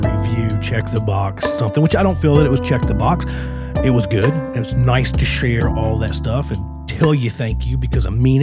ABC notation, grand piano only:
X:1
M:6/8
L:1/8
Q:3/8=43
K:Ddor
V:1 name="Grand piano"
[Ee]2 z [Dd]2 [B,B]- | [B,B]2 [Dd] [Cc]2 z | z6 |]
V:2 name="Grand piano"
[F,A,B,]6 | [E,B,D] z4 z | [F,CE]6 |]